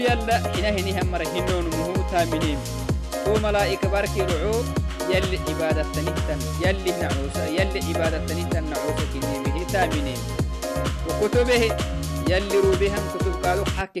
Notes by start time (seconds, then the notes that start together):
Already playing: C4 F4 G#4 D#5 F5 D#6
0.08 C4 F4 G#4 G#5, kick, closed hi-hat, shaker
0.21 closed hi-hat
0.31 F2, open hi-hat, shaker
0.44 C4 F4 G#4 D#5, closed hi-hat, shaker
0.54 C4 F4 G#4, kick, snare, clap, closed hi-hat, shaker
0.68 F2
0.78 open hi-hat, shaker
0.91 closed hi-hat, shaker
1.01 A#1 D#5 C6, kick, closed hi-hat, shaker
1.14 snare
1.25 C4 G#4 A#4 D#5, open hi-hat, shaker
1.38 A#1 C4 G#4 A#4 D#5, closed hi-hat, shaker
1.48 kick, snare, clap, closed hi-hat, shaker
1.61 closed hi-hat
1.72 A#1 C4 G#4 A#4 D#5, snare, open hi-hat, shaker
1.85 A#4, closed hi-hat, shaker
1.95 C4 G#4 A#4 G#5, kick, closed hi-hat, shaker
2.08 snare, closed hi-hat
2.19 A#1, snare, open hi-hat, shaker
2.32 C4 G#4 A#4 D#5, closed hi-hat, shaker
2.42 C4 G#4, kick, snare, clap, closed hi-hat, open hi-hat, shaker
2.55 A#1, snare
2.65 open hi-hat, shaker
2.78 snare, closed hi-hat, shaker
2.89 C#2 C#4 F4 D#5 C6, kick, closed hi-hat, shaker
3.02 snare
3.07 F4
3.11 C#4 F4 C5 D#5, open hi-hat, shaker
3.13 shaker
3.26 C#2 C#4 F4 C5 D#5, closed hi-hat, shaker
3.35 kick, snare, clap, closed hi-hat, shaker
3.49 closed hi-hat
3.59 C#2 C#4 F4 C5 D#5, open hi-hat, shaker
3.72 closed hi-hat, shaker
3.83 C#4 F4 C5 G#5, kick, closed hi-hat, shaker
3.96 closed hi-hat
4.06 C#2, open hi-hat, shaker
4.19 C#4 F4 C5 D#5, closed hi-hat, shaker
4.29 kick, snare, clap, closed hi-hat, shaker
4.43 D#2
4.53 F#4 C#6, open hi-hat, shaker
4.66 closed hi-hat, shaker
4.76 D#2, kick, closed hi-hat, shaker
4.85 F#4, snare
4.89 clap
5.00 C#4 F#4 A#4 D#5, open hi-hat, shaker
5.13 D#2 C#4 F#4 A#4 D#5, kick, closed hi-hat, shaker
5.23 kick, snare, clap, closed hi-hat, shaker
5.36 closed hi-hat
5.46 D#2 C#4 F#4 A#4 D#5, snare, open hi-hat, shaker
5.60 closed hi-hat, shaker
5.70 C#4 F#4 A#4 F#5, kick, closed hi-hat, shaker
5.83 snare, closed hi-hat
5.93 D#2, snare, open hi-hat, shaker
6.07 C#4 F#4 A#4 D#5, closed hi-hat, shaker
6.17 C#4 F#4 A#4, kick, snare, clap, closed hi-hat, open hi-hat, shaker
6.30 D#2, snare
6.40 open hi-hat, shaker
6.53 snare, open hi-hat, shaker
6.63 F2 C4 G#4 F5 D#6, kick, closed hi-hat, shaker
6.77 snare
6.87 C4 F4 G#4 D#5, open hi-hat, shaker
7.01 F2 C4 F4 G#4 D#5, closed hi-hat, shaker
7.10 F4, kick, snare, clap, closed hi-hat, shaker
7.14 G#4
7.24 closed hi-hat
7.34 F2 C4 F4 G#4 D#5, open hi-hat, shaker
7.48 closed hi-hat, shaker
7.58 C4 F4 G#4 G#5, kick, closed hi-hat, shaker
7.71 closed hi-hat
7.81 F2, open hi-hat, shaker
7.94 C4 F4 G#4 D#5, closed hi-hat, shaker
8.05 C4 F4 G#4 D#5, kick, snare, clap, closed hi-hat, shaker
8.18 F2
8.28 open hi-hat, shaker
8.41 closed hi-hat, shaker
8.51 A#1 D#5 C6, kick, closed hi-hat, shaker
8.65 snare
8.75 C4 G#4 A#4 D#5, open hi-hat, shaker
8.85 A#1 C4 G#4 A#4 D#5, closed hi-hat, shaker
8.98 kick, snare, clap, closed hi-hat, shaker
9.05 D#5
9.11 closed hi-hat
9.22 A#1 C4 G#4 A#4 D#5, snare, open hi-hat, shaker
9.35 closed hi-hat, shaker
9.45 C4 G#4 A#4 G#5, kick, closed hi-hat, shaker
9.58 snare, closed hi-hat
9.68 A#1, snare, open hi-hat, shaker
9.82 C4 G#4 A#4 D#5, closed hi-hat, shaker
9.92 C4 G#4 A#4 D#5, kick, snare, clap, closed hi-hat, open hi-hat, shaker
10.05 A#1, snare
10.15 open hi-hat, shaker
10.29 snare, closed hi-hat, shaker
10.39 C#2 C#4 F4, kick, closed hi-hat, shaker
10.52 snare
10.62 C#4 F4 C5 D#5, open hi-hat, shaker
10.67 F4
10.76 C#2 C#4 F4 C5 D#5, closed hi-hat, shaker
10.86 kick, snare, clap, closed hi-hat, shaker
10.99 closed hi-hat
11.09 C#2 C#4 F4 C5 D#5, snare, open hi-hat, shaker
11.22 snare, closed hi-hat, shaker
11.33 C#4 F4 C5 G#5, kick, snare, closed hi-hat, shaker
11.45 snare, closed hi-hat, shaker
11.55 C#2, open hi-hat, shaker
11.69 C#4 F4 C5 D#5, closed hi-hat, shaker
11.79 C#4, kick, snare, clap, closed hi-hat, shaker
11.93 D#2
12.03 F#4 C#6, open hi-hat, shaker
12.16 F#4, closed hi-hat, shaker
12.24 D#2 A#4, kick, closed hi-hat, shaker
12.40 snare, clap, closed hi-hat
12.50 C#4 F#4 A#4 D#5, snare, open hi-hat, shaker
12.63 D#2 C#4 F#4 A#4 D#5, kick, snare, closed hi-hat, shaker
12.73 kick, snare, clap, closed hi-hat, shaker
12.86 snare, closed hi-hat, shaker
12.96 D#2 C#4 F#4 A#4 D#5, open hi-hat, shaker
13.10 closed hi-hat, shaker
13.20 C#4 F#4 A#4 F#5, kick, snare, closed hi-hat, shaker
13.33 closed hi-hat
13.44 C#2 C#4 F#4 A#4 D#5, open hi-hat, shaker
13.56 snare, closed hi-hat, shaker
13.67 kick, snare, clap, closed hi-hat, open hi-hat, shaker